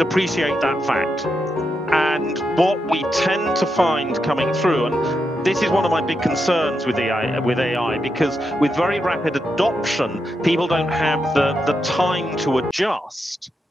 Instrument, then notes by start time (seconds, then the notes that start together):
upright piano
Already playing: F#3 C#4 F#4 A#4
0.28 A#1 A#2
0.49 A#4 C#5
0.62 C#3 F4 G#4
0.93 G#3 C#4 F4 G#4 C#5
1.24 D#3 F#4 C5
1.56 F#3 C4 D#4 F#4 A#4
1.88 F3 F4 G#4
2.17 G#3 C#4
2.39 F4 G#4
2.50 F3
2.84 G#3 C#4
3.03 A#4 C#5
3.15 F3 G#4 C#5
3.45 G#3 C#4 C#5 F#5
3.76 A#2 D4 D5 F5
4.09 G#3 A#3 D4 A#4 D5
4.39 D#3 G4 A#4 C#5
4.72 C#3 F4
4.92 G4 A#4
5.02 C3 D#4
5.36 A#2 C#4
5.55 A#4 C#5
5.68 G#2 C4 D#5 G#5
5.98 F#3 A#3 C4
6.19 D#5 F#5
6.29 C#3 F4 C#5 F5
6.60 F3 G#3 C#4 G#4 C#5
6.92 G#2 C#5 F5
7.22 C2 C3
7.56 A#1 A#2
7.87 C2 C3 D#4 G#4
8.19 C#2 C#3 C#5 F5
8.38 D#5 F#5
8.50 F3 G#3 C#4 F5 G#5
8.69 D#5 F#5
8.82 G#1 G#2 C#5 F5
9.02 A#4 C#5
9.12 F3 G#3 C#4 C5 D#5
9.44 A#1 A#2 A#4 D5
9.63 G#4 C5
9.75 F3 G#3 D4 F4 A#4
10.06 F2 F3
10.39 F3 G#3 D4 F4 A#4
10.70 D#2 D#3 D#5 G5
10.91 F5 G#5
11.03 D#3 A#3 C#4 G5 A#5
11.23 D#5 G5
11.35 G#1 G#2 D#5 F#5
11.56 C#5 F5
11.68 D#3 G#3 C4 C5 D#5
11.87 A#4 C#5
11.99 G#1 G#2 G#4 C5
12.32 D#3 G#3 D#4 F4 G#4
12.52 F#4 A#4
12.63 D#2 D#3 F4 G#4